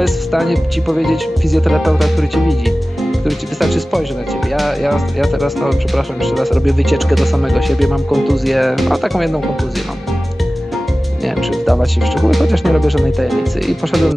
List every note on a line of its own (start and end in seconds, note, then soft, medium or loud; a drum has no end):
0.00 1.34 C#3 medium
0.00 2.62 A#3 medium
0.07 0.34 A#1 loud
0.07 1.35 F3 medium
0.07 1.35 F4 medium
0.07 0.30 A#4 loud
0.07 kick loud
0.07 closed hi-hat medium
0.07 maracas medium
0.23 maracas medium
0.39 0.53 A#3 medium
0.39 0.54 C#4 medium
0.39 0.53 C#4 medium
0.39 0.53 F4 medium
0.39 0.54 F4 medium
0.39 0.53 A#4 medium
0.39 0.54 A#4 medium
0.39 high timbale medium
0.39 maracas medium
0.56 0.83 C#2 medium
0.56 0.67 C5 medium
0.56 kick medium
0.56 maracas medium
0.72 closed hi-hat medium
0.72 maracas medium
0.88 maracas medium
1.04 1.18 A#1 medium
1.04 1.17 A#3 medium
1.04 1.18 C#4 medium
1.04 1.17 C#4 medium
1.04 1.17 F4 medium
1.04 1.19 F4 loud
1.04 1.17 A#4 medium
1.04 1.19 A#4 loud
1.04 1.15 C5 medium
1.20 1.32 A#4 medium
1.20 maracas medium
1.36 1.77 D#2 loud
1.36 2.64 D#3 medium
1.36 2.64 G3 medium
1.36 2.64 G4 medium
1.36 kick loud
1.36 closed hi-hat medium
1.36 maracas medium
1.52 muted nylon-string guitar stroke soft
1.52 maracas soft
1.68 1.83 A#3 medium
1.68 1.82 A#3 medium
1.68 1.82 D#4 medium
1.68 1.83 D#4 medium
1.68 1.82 G4 medium
1.68 1.84 G4 medium
1.68 1.82 A#4 medium
1.68 1.80 C5 medium
1.85 2.26 D#2 loud
1.85 cross-stick loud
1.85 maracas medium
2.01 2.12 A#4 medium
2.01 snare loud
2.01 closed hi-hat medium
2.01 maracas medium
2.17 maracas medium
2.33 2.60 C#2 medium
2.33 2.47 A#3 medium
2.33 2.46 A#3 medium
2.33 2.46 D#4 medium
2.33 2.48 D#4 loud
2.33 2.46 G4 medium
2.33 2.48 G4 loud
2.33 2.44 A#4 medium
2.33 2.46 A#4 medium
2.33 high timbale medium
2.33 maracas medium
2.50 maracas medium
2.66 2.93 F1 loud
2.66 3.93 C3 medium
2.66 3.93 F3 medium
2.66 3.93 G#3 medium
2.66 3.93 F4 medium
2.66 2.77 A#4 loud
2.66 kick loud
2.66 closed hi-hat medium
2.66 maracas medium
2.82 maracas medium
2.97 3.11 G#3 medium
2.97 3.12 C4 medium
2.97 3.11 C4 medium
2.97 3.11 F4 medium
2.97 3.12 F4 medium
2.97 3.11 G#4 medium
2.97 3.13 G#4 medium
2.97 maracas medium
3.14 3.41 G#1 medium
3.14 3.25 C5 medium
3.14 kick loud
3.14 maracas medium
3.30 snare medium
3.30 closed hi-hat medium
3.30 maracas medium
3.46 maracas medium
3.62 3.76 F1 medium
3.62 3.75 G#3 medium
3.62 3.76 C4 medium
3.62 3.75 C4 medium
3.62 3.75 F4 medium
3.62 3.77 F4 medium
3.62 3.75 G#4 medium
3.62 3.77 G#4 medium
3.62 3.74 C5 medium
3.62 snare loud
3.78 maracas medium
3.94 4.35 G1 loud
3.94 6.50 C#3 medium
3.94 5.22 G3 medium
3.94 7.78 A#3 medium
3.94 5.22 G4 medium
3.94 4.06 C#5 medium
3.94 closed hi-hat medium
3.94 maracas medium
4.10 muted nylon-string guitar stroke soft
4.10 maracas medium
4.26 4.41 A#3 medium
4.26 4.40 A#3 medium
4.26 4.40 C#4 medium
4.26 4.41 C#4 medium
4.26 4.40 G4 medium
4.26 4.42 G4 loud
4.26 4.40 A#4 medium
4.26 4.38 C5 medium
4.43 4.83 G1 medium
4.43 kick medium
4.43 cross-stick loud
4.43 maracas medium
4.59 snare loud
4.59 closed hi-hat medium
4.59 maracas medium
4.75 maracas medium
4.91 5.18 F1 medium
4.91 5.05 A#3 medium
4.91 5.04 A#3 medium
4.91 5.04 C#4 medium
4.91 5.06 C#4 medium
4.91 5.04 G4 medium
4.91 5.06 G4 medium
4.91 5.04 A#4 loud
4.91 maracas medium
5.08 maracas medium
5.23 5.51 A#1 loud
5.23 6.51 F3 medium
5.23 6.51 F4 medium
5.23 5.46 A#4 loud
5.23 kick loud
5.23 closed hi-hat medium
5.23 maracas medium
5.40 maracas medium
5.55 5.69 A#3 medium
5.55 5.70 C#4 medium
5.55 5.69 C#4 medium
5.55 5.69 F4 medium
5.55 5.70 F4 medium
5.55 5.69 A#4 medium
5.55 5.71 A#4 medium
5.55 maracas medium
5.72 5.99 C#2 medium
5.72 5.83 C5 medium
5.72 kick loud
5.72 maracas medium
5.88 snare medium
5.88 closed hi-hat medium
5.88 maracas medium
6.04 maracas medium
6.20 6.34 A#1 medium
6.20 6.33 A#3 medium
6.20 6.34 C#4 medium
6.20 6.33 C#4 medium
6.20 6.33 F4 medium
6.20 6.35 F4 medium
6.20 6.33 A#4 medium
6.20 6.35 A#4 medium
6.20 6.31 C5 medium
6.36 6.48 A#4 medium
6.36 maracas medium
6.52 6.93 D#2 loud
6.52 7.80 D#3 medium
6.52 7.80 G3 medium
6.52 7.80 G4 medium
6.52 kick loud
6.52 closed hi-hat medium
6.52 maracas medium
6.68 muted nylon-string guitar stroke soft
6.68 maracas medium
6.84 6.99 A#3 loud
6.84 6.98 A#3 medium
6.84 6.98 D#4 medium
6.84 6.99 D#4 loud
6.84 6.98 G4 medium
6.84 7.00 G4 loud
6.84 6.98 A#4 medium
6.84 6.96 C5 medium
7.01 7.41 D#2 loud
7.01 high timbale medium
7.01 maracas medium
7.17 7.28 A#4 medium
7.17 snare loud
7.17 closed hi-hat medium
7.17 maracas medium
7.33 maracas medium
7.49 7.76 C#2 medium
7.49 7.63 A#3 medium
7.49 7.62 A#3 medium
7.49 7.62 D#4 medium
7.49 7.64 D#4 medium
7.49 7.62 G4 medium
7.49 7.64 G4 medium
7.49 7.60 A#4 medium
7.49 7.62 A#4 medium
7.49 kick loud
7.49 maracas medium
7.65 snare medium
7.65 maracas medium
7.81 8.09 F1 loud
7.81 9.09 C3 medium
7.81 9.09 F3 medium
7.81 9.09 G#3 medium
7.81 9.09 F4 medium
7.81 7.93 A#4 loud
7.81 kick loud
7.81 closed hi-hat medium
7.81 maracas medium
7.98 maracas medium
8.13 8.27 G#3 medium
8.13 8.28 C4 medium
8.13 8.27 C4 medium
8.13 8.27 F4 medium
8.13 8.28 F4 loud
8.13 8.27 G#4 medium
8.13 8.29 G#4 loud
8.13 maracas medium
8.29 8.57 G#1 medium
8.29 8.41 C5 medium
8.29 kick loud
8.29 maracas medium
8.46 snare medium
8.46 closed hi-hat medium
8.46 maracas medium
8.62 maracas medium
8.78 8.92 F1 medium
8.78 8.91 G#3 medium
8.78 8.92 C4 medium
8.78 8.91 C4 medium
8.78 8.91 F4 medium
8.78 8.93 F4 medium
8.78 8.91 G#4 medium
8.78 8.93 G#4 medium
8.78 8.89 C5 medium
8.78 snare loud
8.94 maracas medium
9.10 9.51 G1 loud
9.10 10.38 C#3 medium
9.10 10.38 G3 medium
9.10 11.66 A#3 medium
9.10 10.38 G4 medium
9.10 9.22 C#5 medium
9.10 closed hi-hat medium
9.10 maracas medium
9.26 muted nylon-string guitar stroke soft
9.26 maracas medium
9.42 9.57 A#3 medium
9.42 9.56 A#3 medium
9.42 9.56 C#4 medium
9.42 9.57 C#4 medium
9.42 9.56 G4 medium
9.42 9.58 G4 loud
9.42 9.56 A#4 medium
9.42 9.54 C5 medium
9.59 10.00 G1 loud
9.59 kick medium
9.59 cross-stick loud
9.59 maracas medium
9.75 snare loud
9.75 closed hi-hat medium
9.75 maracas medium
9.91 maracas medium
10.07 10.35 F1 loud
10.07 10.21 A#3 medium
10.07 10.20 A#3 medium
10.07 10.20 C#4 medium
10.07 10.22 C#4 medium
10.07 10.20 G4 medium
10.07 10.22 G4 medium
10.07 10.20 A#4 loud
10.07 maracas medium
10.24 maracas medium
10.40 10.67 A#1 loud
10.40 11.67 C#3 medium
10.40 11.67 F3 medium
10.40 11.68 F4 medium
10.40 10.62 A#4 loud
10.40 kick loud
10.40 closed hi-hat medium
10.40 maracas medium
10.56 maracas medium
10.71 10.85 A#3 medium
10.71 10.86 C#4 medium
10.71 10.85 C#4 medium
10.71 10.85 F4 medium
10.71 10.86 F4 medium
10.71 10.85 A#4 medium
10.71 10.87 A#4 loud
10.71 high timbale medium
10.71 maracas medium
10.88 11.15 C#2 medium
10.88 10.99 C5 medium
10.88 kick medium
10.88 maracas medium
11.04 closed hi-hat medium
11.04 maracas medium
11.20 maracas medium
11.36 11.50 A#1 medium
11.36 11.49 A#3 medium
11.36 11.50 C#4 medium
11.36 11.49 C#4 medium
11.36 11.49 F4 medium
11.36 11.51 F4 medium
11.36 11.49 A#4 medium
11.36 11.51 A#4 loud
11.36 11.48 C5 medium
11.53 11.64 A#4 medium
11.53 maracas medium
11.68 12.09 D#2 loud
11.68 12.96 D#3 medium
11.68 12.96 G3 medium
11.68 12.96 A#3 medium
11.68 12.96 G4 medium
11.68 kick loud
11.68 closed hi-hat medium
11.68 maracas medium
11.84 muted nylon-string guitar stroke medium
11.84 maracas soft
12.00 12.15 A#3 medium
12.00 12.14 A#3 medium
12.00 12.14 D#4 medium
12.00 12.15 D#4 loud
12.00 12.14 G4 medium
12.00 12.16 G4 loud
12.00 12.14 A#4 medium
12.00 12.12 C5 medium
12.17 12.58 D#2 loud
12.17 cross-stick loud
12.17 maracas medium
12.33 12.44 A#4 medium
12.33 snare loud
12.33 closed hi-hat medium
12.33 maracas medium
12.49 maracas medium
12.65 12.93 C#2 medium
12.65 12.79 A#3 medium
12.65 12.78 A#3 medium
12.65 12.78 D#4 medium
12.65 12.80 D#4 medium
12.65 12.78 G4 medium
12.65 12.80 G4 medium
12.65 12.78 A#4 medium
12.65 12.77 A#4 medium
12.65 high timbale medium
12.65 maracas medium
12.82 maracas medium
12.98 13.25 F1 loud
12.98 14.12 C3 medium
12.98 14.12 F3 medium
12.98 14.12 G#3 medium
12.98 14.12 F4 medium
12.98 13.09 A#4 loud
12.98 kick loud
12.98 closed hi-hat medium
12.98 maracas medium
13.14 maracas medium
13.29 13.44 C4 loud
13.29 13.43 C4 medium
13.29 13.43 F4 medium
13.29 13.44 F4 loud
13.29 13.43 G#4 medium
13.29 13.45 G#4 loud
13.29 13.43 C5 medium
13.29 maracas medium
13.46 13.73 G#1 medium
13.46 13.57 C5 medium
13.46 kick medium
13.46 maracas medium
13.62 snare medium
13.62 closed hi-hat medium
13.62 maracas medium
13.78 maracas medium
13.94 14.08 F1 medium
13.94 14.08 C4 medium
13.94 14.07 C4 medium
13.94 14.07 F4 medium
13.94 14.09 F4 medium
13.94 14.07 G#4 medium
13.94 14.09 G#4 medium
13.94 14.07 C5 medium
13.94 14.06 C5 medium
13.94 snare loud